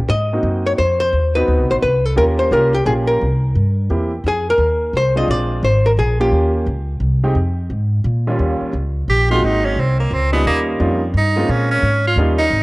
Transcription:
0.09 upright bass G#2, hollow-body jazz guitar D#5
0.33 grand piano A#3 C4 D#4 F#4
0.43 upright bass F#2
0.66 hollow-body jazz guitar C#5
0.78 upright bass F2, hollow-body jazz guitar C5
1.00 hollow-body jazz guitar C5
1.13 upright bass D#2
1.35 grand piano B3 C4 D#4 F#4, hollow-body jazz guitar B4
1.48 upright bass D2
1.59 upright bass C2
1.71 upright bass A1, hollow-body jazz guitar C5
1.82 upright bass C2, hollow-body jazz guitar B4
2.05 hollow-body jazz guitar A4
2.16 upright bass D#2, grand piano A#3 C#4 F4 G4, hollow-body jazz guitar A#4
2.39 hollow-body jazz guitar C5
2.51 upright bass C2, grand piano A#3 C#4 F4 G4, hollow-body jazz guitar A#4
2.74 hollow-body jazz guitar G4
2.85 upright bass A#1, grand piano A#3 C#4 F4 G4, hollow-body jazz guitar G#4
3.08 hollow-body jazz guitar A#4
3.21 upright bass C2
3.55 upright bass G2
3.90 upright bass E2, grand piano A#3 C4 E4 G4
4.24 upright bass F2, hollow-body jazz guitar G#4
4.50 hollow-body jazz guitar A#4
4.58 upright bass D#2
4.93 upright bass C2, hollow-body jazz guitar C5
5.16 grand piano G#3 C4 D4 F4, hollow-body jazz guitar D#5
5.28 upright bass A#1, hollow-body jazz guitar D5
5.63 upright bass G#1, hollow-body jazz guitar C5
5.86 hollow-body jazz guitar A#4
5.97 upright bass A#1, hollow-body jazz guitar G#4
6.20 grand piano A#3 C#4 F4 G4, hollow-body jazz guitar G4
6.32 upright bass D#2
6.66 upright bass C#2
7.00 upright bass C2
7.23 grand piano G#3 C4 D#4 G4
7.35 upright bass F2
7.70 upright bass G#2
8.04 upright bass A#2
8.27 grand piano D#2 G3 A#3 C#4 F4
8.39 upright bass D#2
8.61 muted upright bass stroke
8.73 upright bass C#2
9.08 upright bass A#1, tenor saxophone G4
9.30 grand piano G#3 A#3 C4 D#4 F#4, tenor saxophone F4
9.42 upright bass G#1, tenor saxophone D#4
9.65 tenor saxophone C#4
9.76 upright bass C2
9.80 tenor saxophone C4
10.00 tenor saxophone A#3
10.11 upright bass C#2, tenor saxophone C4
10.32 grand piano G3 A#3 C#4 D#4 F4, tenor saxophone B3
10.45 upright bass D#2, tenor saxophone A#3
10.80 upright bass F2, grand piano G3 A#3 C#4 D#4 F4
11.14 upright bass G2, tenor saxophone D#4
11.36 grand piano G#3 A#3 C4 C#4 F4
11.49 upright bass A#2, tenor saxophone C#4
11.71 tenor saxophone C#4
11.82 upright bass G#2
12.07 tenor saxophone F4
12.16 upright bass D#2, grand piano G3 A#3 C#4 D#4 F4
12.38 tenor saxophone D#4
12.50 upright bass G#1

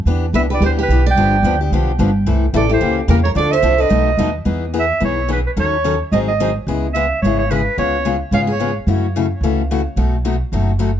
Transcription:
0.05 upright bass E2, steel-string acoustic guitar E3 B3 D4 G4
0.33 upright bass C2, steel-string acoustic guitar E3 B3 D4 G4 B4, clarinet E5
0.50 steel-string acoustic guitar B3 D4 G4 B4
0.54 clarinet D5
0.60 upright bass D2, steel-string acoustic guitar E3 B3 D4 G4
0.66 clarinet C5
0.79 steel-string acoustic guitar G4
0.83 clarinet B4
0.88 upright bass B1, steel-string acoustic guitar E3 B3 D4 G4
1.06 steel-string acoustic guitar D5
1.11 clarinet G5
1.16 upright bass G1, steel-string acoustic guitar D3 F3 B3 D4 G4
1.43 upright bass D2, steel-string acoustic guitar D3 F3 B3 D4 G4
1.61 steel-string acoustic guitar B3 D4 G4
1.71 upright bass B1, steel-string acoustic guitar D3 F3 B3 D4 G4
1.98 upright bass G1, steel-string acoustic guitar D3 F3 B3 D4 G4
2.26 upright bass C2, steel-string acoustic guitar C3 E3 A3 E4 A4
2.53 upright bass A1, steel-string acoustic guitar C3 E3 A3 E4 A4, clarinet D5
2.69 steel-string acoustic guitar A3 E4 G4 A4, clarinet C5
2.81 upright bass C#2, steel-string acoustic guitar C#3 E3 A#3 C#4 G4
3.08 upright bass E2, steel-string acoustic guitar C#3 E3 A#3 C#4 G4, clarinet A#4
3.24 steel-string acoustic guitar A#4, clarinet C#5
3.35 upright bass D2, steel-string acoustic guitar D3 F3 C4 D4 A4, clarinet D5
3.52 steel-string acoustic guitar C5, clarinet E5
3.63 upright bass C2, steel-string acoustic guitar D3 F3 C4 D4 A4
3.78 steel-string acoustic guitar C4 D4 A4 B4, clarinet D#5
3.89 upright bass B1, steel-string acoustic guitar B2 F#3 A3 D#4 F#4
4.17 upright bass D#2, steel-string acoustic guitar B2 F#3 A3 D#4 F#4
4.45 upright bass E2, steel-string acoustic guitar E3 B3 D#4 G#4
4.74 steel-string acoustic guitar E3 B3 D#4 G#4
4.80 clarinet E5
5.00 upright bass B1, steel-string acoustic guitar E3 B3 D#4 G#4
5.05 clarinet C#5
5.29 steel-string acoustic guitar E3 B3 D#4 G#4, clarinet B4
5.47 clarinet B4
5.57 upright bass D#2, steel-string acoustic guitar D#3 F#3 C#4 D#4 A4, clarinet C#5
5.84 steel-string acoustic guitar D#3 F#3 C#4 D#4 A4
6.12 upright bass G#1, steel-string acoustic guitar D#3 F#3 C4 D#4 G#4, clarinet D#5
6.28 clarinet D#5
6.40 steel-string acoustic guitar D#3 F#3 C4 D#4 G#4
6.67 upright bass C#2, steel-string acoustic guitar C#3 G#3 B3 E4 G#4
6.94 steel-string acoustic guitar C#3 G#3 B3 E4 G#4, clarinet E5
7.22 upright bass G#1, steel-string acoustic guitar C#3 G#3 B3 E4 G#4, clarinet C#5
7.39 clarinet C#5
7.51 steel-string acoustic guitar C#3 G#3 B3 E4 G#4, clarinet B4
7.78 upright bass C#2, steel-string acoustic guitar C#3 G#3 B3 F4 G#4, clarinet C#5
8.05 steel-string acoustic guitar C#3 G#3 B3 F4 G#4
8.31 upright bass G#1, steel-string acoustic guitar C#3 G#3 B3 F4 G#4 C#5, clarinet F5
8.47 steel-string acoustic guitar G#4
8.52 clarinet C#5
8.60 steel-string acoustic guitar C#3 G#3 B3 F4 G#4
8.86 upright bass F#2, steel-string acoustic guitar C#3 E3 A3 C#4 F#4
9.16 steel-string acoustic guitar C#3 E3 A3 C#4 F#4
9.41 upright bass C#2, steel-string acoustic guitar C#3 E3 A3 C#4 F#4
9.71 steel-string acoustic guitar C#3 E3 A3 C#4 F#4
9.96 upright bass B1, steel-string acoustic guitar B2 F#3 A3 D#4 F#4
10.25 steel-string acoustic guitar B2 F#3 A3 D#4 F#4
10.52 upright bass F#1, steel-string acoustic guitar B2 F#3 A3 D#4 F#4
10.79 steel-string acoustic guitar B2 F#3 A3 D#4 F#4

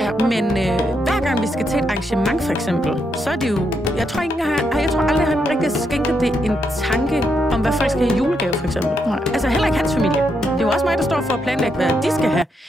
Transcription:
0.05 upright bass A1, grand piano D3 D4, trombone A3, high bongo
0.20 trombone C4, high bongo, high conga
0.34 grand piano F3 F4, trombone A#3, high conga
0.49 upright bass C2, grand piano A3 A4, high bongo, low bongo, high conga
0.64 trombone A#3, high bongo, high conga
0.78 grand piano D#3 D#4, high bongo, high conga
0.92 grand piano G3 G4, trombone C4, high bongo, high conga
1.08 high bongo, high conga
1.22 upright bass F2, grand piano C4 C5, trombone D4, high bongo
1.37 high bongo, high conga
1.51 grand piano D#3 D#4, trombone C4, high conga
1.66 upright bass A#1, trombone C4, high bongo, low bongo, high conga
1.81 grand piano F3 F4, high bongo, high conga
1.97 high bongo, high conga
2.10 grand piano G3 G4, trombone A#3, high bongo, high conga
2.25 high bongo, high conga
2.39 upright bass F2, grand piano D3 D4, trombone D4, high bongo
2.54 trombone A#3, high bongo, high conga
2.68 grand piano F3 F4, trombone C4, high conga
2.83 upright bass F2, grand piano G3 G4, high bongo, low bongo, high conga
2.98 trombone A#3, high bongo, high conga
3.12 grand piano D#3 D#4, trombone A#3, high bongo, high conga
3.27 grand piano G#3 G#4, trombone G#3, high bongo, high conga
3.41 trombone G#3, high bongo, high conga
3.56 upright bass A#1, grand piano G#3 G#4, high bongo, high conga
3.72 high bongo
3.85 grand piano D3 D4, high bongo, low conga
3.99 upright bass D#2, low bongo, low conga
4.14 grand piano G3 G4, low bongo, low conga
4.29 high bongo, high conga
4.44 grand piano G3 G4 A#4, high bongo, high conga
4.58 trombone A#3, high bongo, high conga
4.73 upright bass A#1, grand piano G3 G4 A#4, trombone A#3, high bongo
4.87 trombone D#4, high bongo, high conga, low conga
5.02 grand piano G3 G4 A#4, high conga, low conga
5.16 upright bass D2, high bongo, low bongo, high conga
5.31 grand piano D3 D4 D5, trombone D4, high bongo, high conga
5.45 grand piano D3 D4 D5, trombone C4, high bongo, high conga
5.59 grand piano F3 F4 G#4, high bongo, high conga
5.64 trombone G#3
5.75 trombone A#3, high bongo, high conga
5.89 upright bass G1, grand piano D3 D4 D5, high bongo
5.94 trombone B3
6.04 high bongo, high conga
6.19 grand piano F3 F4 G4, high conga
6.34 upright bass C2, high bongo, low bongo, high conga
6.48 grand piano D#3 D#4 D#5, high bongo, high conga
6.63 high bongo, high conga
6.76 grand piano G3 G4 A#4, high bongo, high conga
6.92 trombone A#3, high bongo, high conga
7.06 upright bass C2, grand piano G3 G4 A#4, trombone A#3, high bongo
7.21 trombone D#4, high bongo, high conga, low conga
7.35 grand piano G3 G4 A#4, high conga
7.50 upright bass G#1, high bongo, low bongo, high conga
7.64 grand piano D#3 D#4 D#5, trombone D4, high bongo, high conga
7.78 grand piano D#3 D#4 D#5, trombone C#4, high bongo, high conga
7.94 grand piano F#3 F#4 G#4, trombone B3, high bongo, high conga
8.10 high bongo, high conga
8.23 upright bass C#2, grand piano C#3 C#4 C#5, high bongo
8.39 high bongo, high conga
8.53 grand piano F3 F4 G#4, high bongo, high conga
8.67 upright bass D#2, low bongo, high conga
8.82 grand piano D#3 D#4 D#5, low bongo, high conga
8.97 high bongo, high conga
9.12 grand piano G3 G4 A#4, high bongo, high conga
9.26 trombone A#3, high bongo, high conga
9.40 upright bass A#1, grand piano G3 G4 A#4, trombone A#3, high bongo
9.55 trombone D#4, high bongo, high conga, low conga
9.70 grand piano G3 G4 A#4, high conga, low conga
9.84 upright bass A#1, high bongo, low bongo, high conga
9.99 grand piano C#3 C#4 C#5, trombone D4, high bongo, high conga
10.14 grand piano C#3 C#4 C#5, trombone C#4, high bongo, high conga
10.28 grand piano F3 F4 G#4, trombone A#3, high bongo, high conga
10.43 trombone C4, high bongo, high conga
10.57 upright bass D#2, grand piano C#3 C#4 C#5, trombone C#4, high bongo
10.72 high bongo, high conga
10.87 grand piano G3 G4 A#4, high conga
11.01 upright bass G#1, high bongo, low bongo, high conga
11.16 grand piano C3 C4 C5, high bongo, high conga
11.30 high bongo, high conga
11.44 grand piano D#3 D#4 G4, high bongo, high conga
11.59 trombone A#3, high bongo, high conga
11.74 upright bass G#2, grand piano D#3 D#4 G4, trombone C4, high bongo
11.89 high bongo, high conga, low conga
12.03 grand piano D#3 D#4 G4, trombone D#4, high conga
12.17 upright bass F2, trombone D#4, high bongo, low bongo, high conga
12.32 grand piano C3 C4 C5, trombone F4, high bongo, high conga

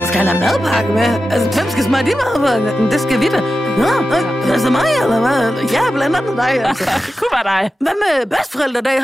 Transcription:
Already playing: cello F2, viola C4, violin F4 A5
0.42 cello G2, violin E4 G5
0.72 violin E5
1.01 violin D5
1.32 violin C5
1.64 viola D4, violin F4 B4
2.28 cello C3, viola E4, violin G4 C5

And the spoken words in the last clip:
Skal han have madpakke med? Altså, hvem skal smage de madpakke? Det skal vi da. Nå, ja. er det så mig, eller hvad? Ja, blandt andet dig, altså. Det kunne være dig. Hvad med bedstforældredag?